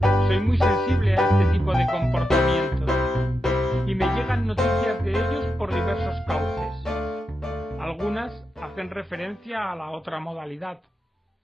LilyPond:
<<
  \new Staff \with { instrumentName = "Upright piano" } { \time 4/4 \key c \major \tempo 4 = 106 << { r2. g''16 e''8 d''16~ | d''16 r2. r8. | r2 r8 f''8 g''8 a''8 | r1 |
r2. d'''16 b''16 a''16 g''16 | } \\ { <d' g' b'>8 r8 <d' g' b'>8 r8 <d' g' b'>8 r4. | <g c' e' c''>8 r8 <g c' e' c''>8 r8 <g c' e' c''>8 r8 <g c' e' g'>8 r8 | <a c' f' c''>8 r8 <a c' f' c''>8 r8 <a c' f' b'>8 r8 <a c' f' c''>8 r8 | <a d' f' d''>8 r8 <a d' f' d''>8 r8 <a d' f' d''>8 r8 <a d' f' b'>8 r8 |
<b d' g' d''>8 r8 <b d' g' d''>8 r8 <b d' g' d''>8 r4. | } >> }
  \new Staff \with { instrumentName = "Picked electric bass" } { \clef bass \time 4/4 \key c \major g,,8. f,,8 r16 f,,16 g,,16 r16 g,16 e,16 d,16 b,,16 r16 b,,8 | c,8 r16 c,8. b,,8 c,8 b,,8 c,8 g,,8 | f,,8 r16 f,,8. e,,8 f,,8 e,,8 f,,8 c,8 | d,8 r16 d,8. c,8 d,8 c,8 d,8 f,,8 |
g,,8 r16 g,,16 f,,8 g,,8 f,,8 g,,8 b,,8 f,,8 | }
>>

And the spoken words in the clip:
soy muy sensible a este tipo de comportamientos, y me llegan noticias de ellos por diversos cauces. Algunas hacen referencia a la otra modalidad.